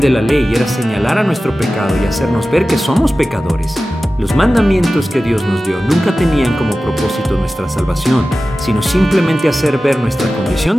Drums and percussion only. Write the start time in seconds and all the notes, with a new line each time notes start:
0.02 closed hi-hat
0.29 kick, closed hi-hat
0.55 snare, clap, closed hi-hat, tambourine
0.82 closed hi-hat
1.09 closed hi-hat
1.36 closed hi-hat
1.62 snare, clap, closed hi-hat, tambourine
1.89 kick, open hi-hat
2.16 closed hi-hat
2.43 closed hi-hat
2.69 snare, clap, closed hi-hat, tambourine
2.83 closed hi-hat
2.96 kick, closed hi-hat
3.23 closed hi-hat
3.50 kick, closed hi-hat
3.63 closed hi-hat
3.76 snare, clap, closed hi-hat, tambourine
4.03 kick, closed hi-hat
4.30 kick, closed hi-hat
4.57 kick, closed hi-hat
4.84 snare, clap, closed hi-hat, tambourine
5.11 closed hi-hat
5.38 closed hi-hat
5.65 closed hi-hat
5.91 snare, clap, closed hi-hat, tambourine
6.18 kick, open hi-hat
6.45 closed hi-hat
6.72 closed hi-hat
6.98 snare, clap, closed hi-hat, tambourine
7.25 kick, closed hi-hat
7.52 closed hi-hat
7.78 kick, closed hi-hat
8.05 snare, clap, closed hi-hat, tambourine
8.32 kick, open hi-hat
8.59 closed hi-hat
8.86 kick, closed hi-hat
9.12 snare, clap, closed hi-hat, tambourine
9.39 closed hi-hat
9.66 closed hi-hat
9.93 closed hi-hat
10.19 snare, clap, closed hi-hat, tambourine
10.46 kick, open hi-hat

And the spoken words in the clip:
de la ley era señalar a nuestro pecado y hacernos ver que somos pecadores. Los mandamientos que Dios nos dio nunca tenían como propósito nuestra salvación, sino simplemente hacer ver nuestra condición